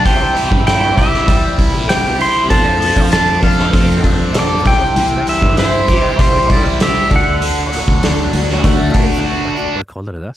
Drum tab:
HH |o-o-o-o-o-o-o-o-|o-o-o-o-o-o-o-o-|o-o-o-o-o-o-o-o-|o-o-o-o-o-o-----|
SD |----o--o----o---|----o--o----o---|----o-------o---|----o--o--------|
BD |o--o--o-o-o-----|o--o--o-o-o---o-|---o--o-o-o---o-|---o----o-o-----|